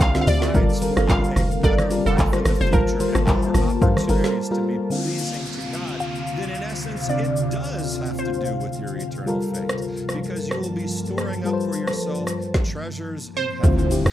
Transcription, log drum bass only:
0, 0, Header, 1, 2, 480
1, 0, Start_track
1, 0, Tempo, 545455
1, 480, Time_signature, 4, 2, 24, 8
1, 12408, End_track
2, 0, Start_track
2, 0, Title_t, "Log drum bass"
2, 0, Program_c, 0, 39
2, 3, Note_on_c, 0, 36, 91
2, 207, Note_off_c, 0, 36, 0
2, 239, Note_on_c, 0, 38, 95
2, 445, Note_off_c, 0, 38, 0
2, 480, Note_on_c, 0, 31, 115
2, 798, Note_off_c, 0, 31, 0
2, 850, Note_on_c, 0, 31, 108
2, 1148, Note_off_c, 0, 31, 0
2, 1199, Note_on_c, 0, 29, 90
2, 1404, Note_off_c, 0, 29, 0
2, 1439, Note_on_c, 0, 31, 102
2, 1757, Note_off_c, 0, 31, 0
2, 1812, Note_on_c, 0, 29, 94
2, 1904, Note_off_c, 0, 29, 0
2, 1922, Note_on_c, 0, 31, 92
2, 2126, Note_off_c, 0, 31, 0
2, 2160, Note_on_c, 0, 31, 93
2, 2273, Note_off_c, 0, 31, 0
2, 2291, Note_on_c, 0, 29, 87
2, 2400, Note_on_c, 0, 31, 113
2, 2414, Note_off_c, 0, 29, 0
2, 2718, Note_off_c, 0, 31, 0
2, 2771, Note_on_c, 0, 31, 105
2, 3069, Note_off_c, 0, 31, 0
2, 3119, Note_on_c, 0, 31, 98
2, 3325, Note_off_c, 0, 31, 0
2, 3359, Note_on_c, 0, 43, 108
2, 3472, Note_off_c, 0, 43, 0
2, 3600, Note_on_c, 0, 31, 101
2, 3712, Note_off_c, 0, 31, 0
2, 12000, Note_on_c, 0, 38, 103
2, 12317, Note_off_c, 0, 38, 0
2, 12370, Note_on_c, 0, 38, 106
2, 12408, Note_off_c, 0, 38, 0
2, 12408, End_track
0, 0, End_of_file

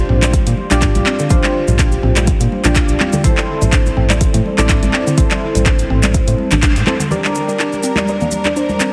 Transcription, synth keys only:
0, 0, Header, 1, 2, 480
1, 0, Start_track
1, 0, Tempo, 483871
1, 1294, Time_signature, 4, 2, 24, 8
1, 8850, End_track
2, 0, Start_track
2, 0, Title_t, "Synth keys"
2, 0, Program_c, 0, 88
2, 0, Note_on_c, 0, 62, 85
2, 0, Note_on_c, 0, 65, 79
2, 0, Note_on_c, 0, 67, 80
2, 0, Note_on_c, 0, 72, 98
2, 672, Note_off_c, 0, 62, 0
2, 672, Note_off_c, 0, 65, 0
2, 672, Note_off_c, 0, 67, 0
2, 672, Note_off_c, 0, 72, 0
2, 704, Note_on_c, 0, 62, 89
2, 704, Note_on_c, 0, 65, 79
2, 705, Note_on_c, 0, 67, 83
2, 705, Note_on_c, 0, 74, 97
2, 1267, Note_off_c, 0, 62, 0
2, 1267, Note_off_c, 0, 65, 0
2, 1267, Note_off_c, 0, 67, 0
2, 1267, Note_off_c, 0, 74, 0
2, 1293, Note_on_c, 0, 65, 81
2, 1294, Note_on_c, 0, 62, 87
2, 1294, Note_on_c, 0, 67, 80
2, 1294, Note_on_c, 0, 72, 96
2, 2593, Note_off_c, 0, 62, 0
2, 2593, Note_off_c, 0, 65, 0
2, 2593, Note_off_c, 0, 67, 0
2, 2593, Note_off_c, 0, 72, 0
2, 2623, Note_on_c, 0, 62, 87
2, 2624, Note_on_c, 0, 65, 83
2, 2624, Note_on_c, 0, 67, 81
2, 2624, Note_on_c, 0, 74, 97
2, 3187, Note_off_c, 0, 62, 0
2, 3187, Note_off_c, 0, 65, 0
2, 3187, Note_off_c, 0, 67, 0
2, 3187, Note_off_c, 0, 74, 0
2, 3213, Note_on_c, 0, 69, 77
2, 3214, Note_on_c, 0, 60, 85
2, 3214, Note_on_c, 0, 64, 80
2, 3214, Note_on_c, 0, 72, 98
2, 4513, Note_off_c, 0, 64, 0
2, 4513, Note_off_c, 0, 69, 0
2, 4513, Note_off_c, 0, 72, 0
2, 4514, Note_off_c, 0, 60, 0
2, 4546, Note_on_c, 0, 60, 91
2, 4546, Note_on_c, 0, 64, 82
2, 4546, Note_on_c, 0, 69, 81
2, 4546, Note_on_c, 0, 74, 97
2, 5108, Note_off_c, 0, 60, 0
2, 5108, Note_off_c, 0, 64, 0
2, 5108, Note_off_c, 0, 69, 0
2, 5108, Note_off_c, 0, 74, 0
2, 5134, Note_on_c, 0, 60, 88
2, 5134, Note_on_c, 0, 64, 79
2, 5134, Note_on_c, 0, 69, 78
2, 5135, Note_on_c, 0, 72, 96
2, 6433, Note_off_c, 0, 60, 0
2, 6433, Note_off_c, 0, 64, 0
2, 6434, Note_off_c, 0, 69, 0
2, 6434, Note_off_c, 0, 72, 0
2, 6815, Note_on_c, 0, 60, 91
2, 6815, Note_on_c, 0, 64, 88
2, 6815, Note_on_c, 0, 72, 101
2, 6816, Note_on_c, 0, 69, 85
2, 6885, Note_off_c, 0, 60, 0
2, 6885, Note_off_c, 0, 64, 0
2, 6885, Note_off_c, 0, 69, 0
2, 6885, Note_off_c, 0, 72, 0
2, 7056, Note_on_c, 0, 70, 66
2, 7057, Note_on_c, 0, 62, 74
2, 7057, Note_on_c, 0, 67, 65
2, 7057, Note_on_c, 0, 74, 80
2, 8850, Note_off_c, 0, 62, 0
2, 8850, Note_off_c, 0, 67, 0
2, 8850, Note_off_c, 0, 70, 0
2, 8850, Note_off_c, 0, 74, 0
2, 8850, End_track
0, 0, End_of_file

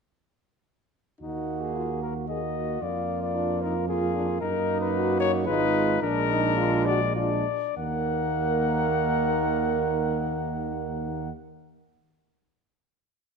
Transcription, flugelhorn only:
0, 0, Header, 1, 2, 480
1, 0, Start_track
1, 0, Key_signature, -6, "minor"
1, 0, Tempo, 534283
1, 1088, Time_signature, 3, 2, 24, 8
1, 4917, Tempo, 552995
1, 5877, Tempo, 598802
1, 11313, End_track
2, 0, Start_track
2, 0, Title_t, "Flugelhorn"
2, 0, Program_c, 0, 56
2, 1084, Note_on_c, 0, 66, 46
2, 2019, Note_off_c, 0, 66, 0
2, 2048, Note_on_c, 0, 66, 41
2, 2531, Note_on_c, 0, 65, 51
2, 2544, Note_off_c, 0, 66, 0
2, 3485, Note_off_c, 0, 65, 0
2, 3490, Note_on_c, 0, 65, 59
2, 3960, Note_on_c, 0, 63, 76
2, 3974, Note_off_c, 0, 65, 0
2, 4920, Note_on_c, 0, 65, 67
2, 4933, Note_off_c, 0, 63, 0
2, 5387, Note_off_c, 0, 65, 0
2, 5392, Note_on_c, 0, 62, 75
2, 6212, Note_off_c, 0, 62, 0
2, 6348, Note_on_c, 0, 62, 61
2, 6584, Note_off_c, 0, 62, 0
2, 6834, Note_on_c, 0, 70, 75
2, 9665, Note_off_c, 0, 70, 0
2, 11313, End_track
0, 0, End_of_file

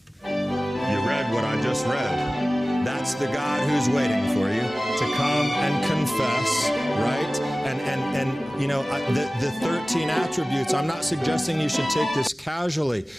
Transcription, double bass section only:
0, 0, Header, 1, 2, 480
1, 0, Start_track
1, 0, Key_signature, 1, "major"
1, 0, Tempo, 532860
1, 204, Time_signature, 2, 2, 24, 8
1, 5961, Tempo, 545455
1, 8361, Tempo, 531444
1, 11006, End_track
2, 0, Start_track
2, 0, Title_t, "Double bass section"
2, 0, Program_c, 0, 48
2, 201, Note_on_c, 0, 31, 54
2, 633, Note_off_c, 0, 31, 0
2, 694, Note_on_c, 0, 36, 46
2, 1120, Note_off_c, 0, 36, 0
2, 1171, Note_on_c, 0, 38, 53
2, 1595, Note_off_c, 0, 38, 0
2, 1643, Note_on_c, 0, 38, 50
2, 2071, Note_off_c, 0, 38, 0
2, 2129, Note_on_c, 0, 31, 55
2, 2556, Note_off_c, 0, 31, 0
2, 2613, Note_on_c, 0, 36, 55
2, 3036, Note_off_c, 0, 36, 0
2, 3087, Note_on_c, 0, 31, 65
2, 3511, Note_off_c, 0, 31, 0
2, 3565, Note_on_c, 0, 31, 59
2, 3986, Note_off_c, 0, 31, 0
2, 4040, Note_on_c, 0, 33, 66
2, 4487, Note_off_c, 0, 33, 0
2, 4519, Note_on_c, 0, 35, 61
2, 5000, Note_off_c, 0, 35, 0
2, 5002, Note_on_c, 0, 31, 67
2, 5481, Note_off_c, 0, 31, 0
2, 5482, Note_on_c, 0, 33, 67
2, 5958, Note_on_c, 0, 38, 68
2, 5960, Note_off_c, 0, 33, 0
2, 6913, Note_on_c, 0, 31, 49
2, 6917, Note_off_c, 0, 38, 0
2, 7690, Note_off_c, 0, 31, 0
2, 7882, Note_on_c, 0, 43, 66
2, 8279, Note_off_c, 0, 43, 0
2, 8362, Note_on_c, 0, 36, 55
2, 8764, Note_off_c, 0, 36, 0
2, 8844, Note_on_c, 0, 38, 65
2, 9244, Note_off_c, 0, 38, 0
2, 9326, Note_on_c, 0, 33, 55
2, 9726, Note_off_c, 0, 33, 0
2, 9802, Note_on_c, 0, 31, 69
2, 10204, Note_off_c, 0, 31, 0
2, 10288, Note_on_c, 0, 36, 56
2, 10687, Note_off_c, 0, 36, 0
2, 10761, Note_on_c, 0, 31, 76
2, 11006, Note_off_c, 0, 31, 0
2, 11006, End_track
0, 0, End_of_file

